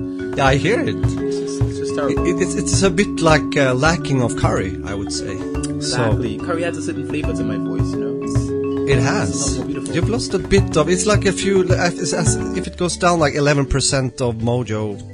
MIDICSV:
0, 0, Header, 1, 3, 480
1, 0, Start_track
1, 0, Tempo, 562852
1, 405, Time_signature, 6, 3, 24, 8
1, 5685, Tempo, 558140
1, 10820, End_track
2, 0, Start_track
2, 0, Title_t, "Marimba"
2, 0, Program_c, 0, 12
2, 0, Note_on_c, 0, 54, 70
2, 0, Note_on_c, 0, 61, 77
2, 166, Note_off_c, 0, 61, 0
2, 167, Note_on_c, 0, 66, 70
2, 374, Note_off_c, 0, 54, 0
2, 406, Note_on_c, 0, 61, 80
2, 407, Note_off_c, 0, 66, 0
2, 411, Note_on_c, 0, 52, 72
2, 526, Note_off_c, 0, 61, 0
2, 533, Note_on_c, 0, 66, 65
2, 649, Note_off_c, 0, 66, 0
2, 650, Note_on_c, 0, 61, 71
2, 768, Note_off_c, 0, 61, 0
2, 775, Note_on_c, 0, 66, 63
2, 891, Note_off_c, 0, 66, 0
2, 897, Note_on_c, 0, 61, 70
2, 1012, Note_off_c, 0, 61, 0
2, 1019, Note_on_c, 0, 68, 70
2, 1253, Note_off_c, 0, 68, 0
2, 1257, Note_on_c, 0, 61, 65
2, 1492, Note_off_c, 0, 61, 0
2, 1499, Note_on_c, 0, 68, 66
2, 1613, Note_off_c, 0, 68, 0
2, 1617, Note_on_c, 0, 61, 67
2, 1732, Note_off_c, 0, 61, 0
2, 1738, Note_on_c, 0, 68, 65
2, 1821, Note_off_c, 0, 52, 0
2, 1852, Note_on_c, 0, 52, 63
2, 1853, Note_off_c, 0, 68, 0
2, 1855, Note_on_c, 0, 61, 82
2, 2091, Note_off_c, 0, 61, 0
2, 2097, Note_on_c, 0, 62, 59
2, 2212, Note_off_c, 0, 62, 0
2, 2213, Note_on_c, 0, 61, 61
2, 2331, Note_off_c, 0, 61, 0
2, 2341, Note_on_c, 0, 66, 58
2, 2575, Note_off_c, 0, 66, 0
2, 2582, Note_on_c, 0, 61, 65
2, 2695, Note_off_c, 0, 61, 0
2, 2700, Note_on_c, 0, 66, 62
2, 2814, Note_off_c, 0, 66, 0
2, 2823, Note_on_c, 0, 61, 68
2, 3056, Note_off_c, 0, 61, 0
2, 3060, Note_on_c, 0, 66, 62
2, 3262, Note_off_c, 0, 52, 0
2, 3295, Note_off_c, 0, 66, 0
2, 3296, Note_on_c, 0, 62, 83
2, 3297, Note_on_c, 0, 50, 70
2, 3413, Note_off_c, 0, 62, 0
2, 3421, Note_on_c, 0, 66, 62
2, 3535, Note_off_c, 0, 66, 0
2, 3542, Note_on_c, 0, 61, 60
2, 3655, Note_off_c, 0, 61, 0
2, 3665, Note_on_c, 0, 66, 68
2, 3777, Note_off_c, 0, 66, 0
2, 3783, Note_on_c, 0, 62, 63
2, 3896, Note_off_c, 0, 62, 0
2, 3907, Note_on_c, 0, 66, 60
2, 4138, Note_off_c, 0, 66, 0
2, 4156, Note_on_c, 0, 62, 62
2, 4383, Note_off_c, 0, 62, 0
2, 4387, Note_on_c, 0, 66, 62
2, 4498, Note_off_c, 0, 66, 0
2, 4511, Note_on_c, 0, 61, 69
2, 4617, Note_on_c, 0, 69, 67
2, 4620, Note_off_c, 0, 61, 0
2, 4704, Note_off_c, 0, 50, 0
2, 4732, Note_on_c, 0, 50, 68
2, 4733, Note_off_c, 0, 69, 0
2, 4741, Note_on_c, 0, 62, 78
2, 4974, Note_off_c, 0, 62, 0
2, 4983, Note_on_c, 0, 66, 68
2, 5093, Note_on_c, 0, 61, 68
2, 5096, Note_off_c, 0, 66, 0
2, 5210, Note_off_c, 0, 61, 0
2, 5217, Note_on_c, 0, 66, 65
2, 5452, Note_off_c, 0, 66, 0
2, 5458, Note_on_c, 0, 62, 74
2, 5572, Note_off_c, 0, 62, 0
2, 5578, Note_on_c, 0, 66, 61
2, 5692, Note_off_c, 0, 66, 0
2, 5700, Note_on_c, 0, 62, 72
2, 5935, Note_off_c, 0, 62, 0
2, 5938, Note_on_c, 0, 66, 70
2, 6142, Note_off_c, 0, 50, 0
2, 6170, Note_on_c, 0, 52, 70
2, 6174, Note_off_c, 0, 66, 0
2, 6178, Note_on_c, 0, 61, 84
2, 6294, Note_off_c, 0, 61, 0
2, 6301, Note_on_c, 0, 66, 62
2, 6412, Note_on_c, 0, 61, 66
2, 6416, Note_off_c, 0, 66, 0
2, 6532, Note_off_c, 0, 61, 0
2, 6537, Note_on_c, 0, 66, 65
2, 6654, Note_off_c, 0, 66, 0
2, 6654, Note_on_c, 0, 61, 65
2, 6773, Note_off_c, 0, 61, 0
2, 6776, Note_on_c, 0, 68, 61
2, 7015, Note_off_c, 0, 68, 0
2, 7018, Note_on_c, 0, 61, 63
2, 7250, Note_on_c, 0, 68, 72
2, 7256, Note_off_c, 0, 61, 0
2, 7372, Note_off_c, 0, 68, 0
2, 7380, Note_on_c, 0, 61, 70
2, 7494, Note_on_c, 0, 68, 61
2, 7497, Note_off_c, 0, 61, 0
2, 7585, Note_off_c, 0, 52, 0
2, 7609, Note_on_c, 0, 61, 87
2, 7614, Note_off_c, 0, 68, 0
2, 7618, Note_on_c, 0, 52, 71
2, 7852, Note_off_c, 0, 61, 0
2, 7853, Note_on_c, 0, 62, 62
2, 7974, Note_off_c, 0, 62, 0
2, 7981, Note_on_c, 0, 61, 63
2, 8098, Note_off_c, 0, 61, 0
2, 8098, Note_on_c, 0, 66, 65
2, 8335, Note_on_c, 0, 61, 73
2, 8336, Note_off_c, 0, 66, 0
2, 8455, Note_off_c, 0, 61, 0
2, 8461, Note_on_c, 0, 66, 62
2, 8577, Note_on_c, 0, 61, 68
2, 8578, Note_off_c, 0, 66, 0
2, 8816, Note_off_c, 0, 61, 0
2, 8823, Note_on_c, 0, 66, 66
2, 9027, Note_off_c, 0, 52, 0
2, 9056, Note_on_c, 0, 54, 72
2, 9058, Note_off_c, 0, 66, 0
2, 9061, Note_on_c, 0, 61, 82
2, 9297, Note_off_c, 0, 61, 0
2, 9302, Note_on_c, 0, 69, 73
2, 9537, Note_off_c, 0, 69, 0
2, 9541, Note_on_c, 0, 61, 70
2, 9776, Note_off_c, 0, 61, 0
2, 9777, Note_on_c, 0, 66, 73
2, 10014, Note_off_c, 0, 66, 0
2, 10018, Note_on_c, 0, 61, 75
2, 10254, Note_off_c, 0, 61, 0
2, 10258, Note_on_c, 0, 69, 74
2, 10374, Note_off_c, 0, 69, 0
2, 10381, Note_on_c, 0, 57, 70
2, 10462, Note_off_c, 0, 54, 0
2, 10491, Note_on_c, 0, 54, 73
2, 10495, Note_off_c, 0, 57, 0
2, 10501, Note_on_c, 0, 66, 92
2, 10615, Note_off_c, 0, 66, 0
2, 10615, Note_on_c, 0, 61, 65
2, 10732, Note_off_c, 0, 61, 0
2, 10741, Note_on_c, 0, 66, 73
2, 10820, Note_off_c, 0, 54, 0
2, 10820, Note_off_c, 0, 66, 0
2, 10820, End_track
3, 0, Start_track
3, 0, Title_t, "Cajon"
3, 280, Note_on_c, 9, 38, 44
3, 366, Note_off_c, 9, 38, 0
3, 399, Note_on_c, 9, 36, 58
3, 399, Note_on_c, 9, 38, 17
3, 484, Note_off_c, 9, 36, 0
3, 484, Note_off_c, 9, 38, 0
3, 881, Note_on_c, 9, 36, 55
3, 966, Note_off_c, 9, 36, 0
3, 1000, Note_on_c, 9, 38, 42
3, 1086, Note_off_c, 9, 38, 0
3, 1370, Note_on_c, 9, 36, 53
3, 1456, Note_off_c, 9, 36, 0
3, 1728, Note_on_c, 9, 38, 39
3, 1813, Note_off_c, 9, 38, 0
3, 1849, Note_on_c, 9, 36, 57
3, 1849, Note_on_c, 9, 38, 17
3, 1935, Note_off_c, 9, 36, 0
3, 1935, Note_off_c, 9, 38, 0
3, 2329, Note_on_c, 9, 36, 54
3, 2415, Note_off_c, 9, 36, 0
3, 2446, Note_on_c, 9, 38, 42
3, 2531, Note_off_c, 9, 38, 0
3, 2688, Note_on_c, 9, 38, 18
3, 2773, Note_off_c, 9, 38, 0
3, 2812, Note_on_c, 9, 36, 55
3, 2812, Note_on_c, 9, 38, 17
3, 2897, Note_off_c, 9, 36, 0
3, 2897, Note_off_c, 9, 38, 0
3, 3167, Note_on_c, 9, 38, 44
3, 3253, Note_off_c, 9, 38, 0
3, 3288, Note_on_c, 9, 36, 53
3, 3288, Note_on_c, 9, 38, 17
3, 3373, Note_off_c, 9, 36, 0
3, 3373, Note_off_c, 9, 38, 0
3, 3778, Note_on_c, 9, 36, 52
3, 3863, Note_off_c, 9, 36, 0
3, 3894, Note_on_c, 9, 38, 42
3, 3979, Note_off_c, 9, 38, 0
3, 4613, Note_on_c, 9, 38, 38
3, 4698, Note_off_c, 9, 38, 0
3, 4729, Note_on_c, 9, 36, 50
3, 4729, Note_on_c, 9, 38, 14
3, 4814, Note_off_c, 9, 36, 0
3, 4814, Note_off_c, 9, 38, 0
3, 5211, Note_on_c, 9, 36, 48
3, 5296, Note_off_c, 9, 36, 0
3, 5335, Note_on_c, 9, 38, 39
3, 5420, Note_off_c, 9, 38, 0
3, 6054, Note_on_c, 9, 38, 43
3, 6140, Note_off_c, 9, 38, 0
3, 6177, Note_on_c, 9, 36, 56
3, 6177, Note_on_c, 9, 38, 17
3, 6263, Note_off_c, 9, 36, 0
3, 6263, Note_off_c, 9, 38, 0
3, 6652, Note_on_c, 9, 36, 49
3, 6738, Note_off_c, 9, 36, 0
3, 6773, Note_on_c, 9, 38, 40
3, 6859, Note_off_c, 9, 38, 0
3, 7135, Note_on_c, 9, 36, 54
3, 7221, Note_off_c, 9, 36, 0
3, 7493, Note_on_c, 9, 38, 39
3, 7579, Note_off_c, 9, 38, 0
3, 7619, Note_on_c, 9, 36, 51
3, 7619, Note_on_c, 9, 38, 17
3, 7705, Note_off_c, 9, 36, 0
3, 7705, Note_off_c, 9, 38, 0
3, 8100, Note_on_c, 9, 36, 51
3, 8100, Note_on_c, 9, 38, 16
3, 8186, Note_off_c, 9, 36, 0
3, 8186, Note_off_c, 9, 38, 0
3, 8223, Note_on_c, 9, 38, 41
3, 8309, Note_off_c, 9, 38, 0
3, 8462, Note_on_c, 9, 38, 16
3, 8548, Note_off_c, 9, 38, 0
3, 8573, Note_on_c, 9, 36, 48
3, 8659, Note_off_c, 9, 36, 0
3, 8693, Note_on_c, 9, 36, 28
3, 8779, Note_off_c, 9, 36, 0
3, 8810, Note_on_c, 9, 38, 38
3, 8896, Note_off_c, 9, 38, 0
3, 8934, Note_on_c, 9, 38, 41
3, 9020, Note_off_c, 9, 38, 0
3, 9047, Note_on_c, 9, 36, 57
3, 9133, Note_off_c, 9, 36, 0
3, 9167, Note_on_c, 9, 38, 43
3, 9253, Note_off_c, 9, 38, 0
3, 9411, Note_on_c, 9, 38, 18
3, 9497, Note_off_c, 9, 38, 0
3, 9533, Note_on_c, 9, 36, 58
3, 9619, Note_off_c, 9, 36, 0
3, 9771, Note_on_c, 9, 38, 19
3, 9857, Note_off_c, 9, 38, 0
3, 9891, Note_on_c, 9, 38, 48
3, 9977, Note_off_c, 9, 38, 0
3, 10012, Note_on_c, 9, 36, 56
3, 10098, Note_off_c, 9, 36, 0
3, 10499, Note_on_c, 9, 36, 59
3, 10585, Note_off_c, 9, 36, 0
3, 10624, Note_on_c, 9, 38, 40
3, 10710, Note_off_c, 9, 38, 0
3, 10820, End_track
0, 0, End_of_file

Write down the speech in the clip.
I Yeah, I hear it. it's just it's just terrible. It, it's it's a bit like uh, lacking of curry, I would say. Exactly. Curry adds a certain flavor to my voice, you know. It's, it has. It's a lot more beautiful. You've lost a bit of. It's like if you, as, as, if it goes down like eleven percent of mojo,